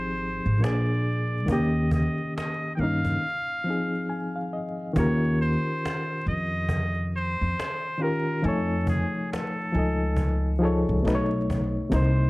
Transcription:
Already playing: G#1 F3 C4 D#4 G4 G#4 C5
0.03 cajon slap
0.18 cajon slap
0.46 G#1
0.59 A#1 A#2 A#3
0.63 D4 G#4 D5, cajon slap
0.90 cajon slap
1.05 cajon slap
1.46 D#2 D#3 A#3 D#5, cajon bass
1.50 C#4 G4
1.78 cajon slap
1.91 D#5, cajon bass
2.19 cajon slap
2.36 D#5, cajon slap
2.64 cajon slap
2.75 G2 D#3 A#3 G5, cajon slap
2.80 C#4 D#4 F5
3.05 cajon bass
3.64 F3 C4
3.68 D#4 G#4
4.09 G#5
4.36 F5
4.53 D#5
4.93 D#2 D#3 C#4 F4, cajon bass
4.98 G4 A#4 C#5
5.25 cajon slap
5.38 C5, cajon slap
5.85 cajon slap
6.12 cajon slap
6.26 F2 D#5, cajon slap
6.69 cajon bass
6.99 cajon slap
7.13 C5, cajon slap
7.40 F2, cajon slap
7.59 cajon slap
7.85 cajon slap
7.98 D#3 C#4 F4, cajon slap
8.02 G4 A#4
8.29 cajon slap
8.42 F2 F3 D#4 A4 G#5, cajon slap
8.47 A3 C#5
8.73 cajon slap
8.87 G#4, cajon bass
9.33 A4, cajon slap
9.60 cajon slap
9.72 C#2 F3 D#4 G#5, cajon slap
9.77 A4 D#5
10.17 cajon bass
10.47 cajon slap
10.59 F3 D#4 G#4, cajon slap
10.63 A4 C#5
10.88 C#2, cajon slap
11.02 B1 B2 A3
11.06 D#4 B4, cajon slap
11.15 C#5
11.33 cajon slap
11.50 cajon bass
11.77 cajon slap
11.90 C2 C3 A#3, cajon bass
11.94 D#4 C5
12.21 cajon slap

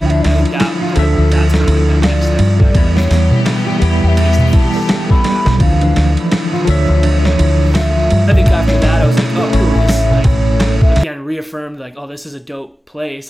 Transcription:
Already playing: D2 D3 F3 D4 E4
0.06 G5
0.10 D4 E5, ride
0.23 D2 D5, snare, ride
0.27 E5
0.45 ride
0.60 E4, snare, ride, darbuka tek
0.81 F4
0.94 D2 F3 D4 A4, ride
0.99 E5
1.18 D2
1.31 D4, ride
1.53 A4, snare
1.67 D2 E4, ride
2.02 F4 D5, snare, ride, darbuka tek
2.39 G2, ride
2.59 A4 D5, kick
2.72 E2 E3 G3 B3 G4, kick, ride
2.78 E4
2.95 B3 C#5, snare
3.10 E2, snare, ride
3.31 darbuka dum
3.45 E4, snare, ride, darbuka tek
3.67 G4
3.79 E2 G3 B3 B4, ride
3.85 E4
4.03 E2 G5
4.08 E5
4.17 B3, ride
4.38 darbuka dum
4.53 E4 A5, kick, ride
4.74 G3 B3 A4
4.88 G4, snare, ride, darbuka tek
5.09 G3 B3 A4 B5, kick
5.24 snare, ride
5.45 B1 B4, snare
5.58 D2 D3 F3 A3 D4 F5, kick, ride
5.63 E3
5.81 D4, ride
5.96 D2, snare, ride
6.17 ride
6.31 E4, snare, ride, darbuka tek
6.53 F4
6.65 D2 F3 D4 A4 C#5, ride
6.70 E5
6.89 D2
7.03 D4, ride
7.24 C#5, snare
7.38 D2 E4, ride
7.74 F4 E5, snare, ride, darbuka tek
8.10 G2, ride
8.31 A4 E5, kick
8.44 A1 C#3 A3 C#4, kick, ride
8.49 E4
8.67 C#4 C#5, snare
8.82 A1, snare, ride
9.03 darbuka dum
9.17 E4, snare, ride, darbuka tek
9.38 A4
9.50 A1 A3 C#4 C#5, ride
9.55 E4
9.75 A1 E5
9.88 C#4, snare, ride
10.10 darbuka dum
10.24 A1 E4 C#5, kick, ride
10.60 A4, snare, ride, darbuka tek
10.81 E5, kick
10.96 C#2, snare, ride

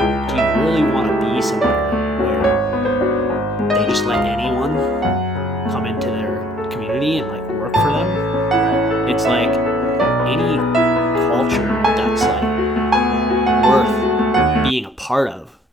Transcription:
Already playing: G5
0.00 C#2
0.28 C#3
0.38 E5
0.55 A3
0.81 E4
1.09 G4
1.36 A4
1.61 D2 D5
1.92 A3
2.18 C#4 F#4
2.40 G#1 C#5
2.73 B3
2.85 C5
3.01 D4 F#4
3.30 G#1
3.59 G#3
3.70 D#5
3.87 D#4 F#4
4.14 C#2 F5
4.44 B3
4.74 C#4 G#4
5.02 F#2 F#5
5.35 C#3
5.65 A3
5.97 C#4
6.27 F#4
6.58 A4
6.89 C#5
7.20 A4
7.49 F#4
7.74 A1 A5
7.95 C#4
8.15 A4
8.33 C#4
8.51 E4 F#5
8.72 C#4
8.91 A4
9.09 C#4
9.25 B3 E5
9.46 C#4
9.66 A4
9.83 C#4
10.00 B1 D5
10.19 B3
10.39 G#4
10.58 B3
10.75 E4 E5
10.96 B3
11.15 G#4
11.33 B3
11.51 C#2
11.69 A3
11.84 A4 G#5
12.05 A3
12.21 D2 F#5
12.42 A3
12.58 F#4
12.76 A3
12.92 B3 G#5
13.12 A3
13.30 F#4
13.46 A3 F#5
13.63 G#3 A5
13.83 A3
14.02 F#4
14.19 A3
14.34 D#2 F#5
14.55 A3

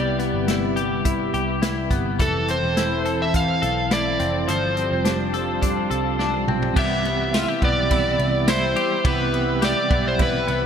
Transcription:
Already playing: C2 C3 G3 B3 E4 G4 D5
0.19 B3, closed hi-hat
0.34 G1
0.48 E4, snare, closed hi-hat
0.76 G4, closed hi-hat
1.05 E4, kick, closed hi-hat
1.34 C2 G4, closed hi-hat
1.62 E4, snare, closed hi-hat
1.91 G1 B3, kick, closed hi-hat
2.19 F1 E3 C4 A4, kick, closed hi-hat
2.48 C4 C5, closed hi-hat
2.63 E1
2.77 E4, snare, closed hi-hat
3.05 A4, closed hi-hat
3.22 E5
3.34 F5, kick, closed hi-hat
3.62 B1 A4, closed hi-hat
3.91 E4 D5, snare, closed hi-hat
4.19 F1 C4, closed hi-hat
4.48 G1 F3 G3 F4 A4 C5, closed hi-hat
4.76 C4, closed hi-hat
4.91 F1
5.05 D4, snare, closed hi-hat
5.34 A4, closed hi-hat
5.62 D4, kick, closed hi-hat
5.91 C2 A4, closed hi-hat
6.19 D4, snare
6.34 high tom
6.48 B1 C4, mid tom
6.62 floor tom
6.74 C2 C3 E3 B3 E4 G4 E5, kick, crash
6.79 G3 B3 E4 E5
7.05 B3, ride
7.34 F4, snare, ride, tambourine
7.48 G4
7.62 B1 B3 D5, kick, ride
7.89 C3 E3 G3 B3 E4, kick, ride
8.19 C2, ride
8.46 E3 G3 E4 C5, snare, ride, tambourine
8.52 E4
8.76 G4, ride
9.03 C2 C3 E3 G3 B3 E4 G4 B4, kick, ride
9.34 B3, ride
9.62 G4 D5, snare, ride, tambourine
9.89 B1 B3 E4, kick, ride
9.95 G3
10.08 C5
10.18 C3 E3 G3 B3 E4, kick, ride
10.23 B4
10.47 C2 B3, ride

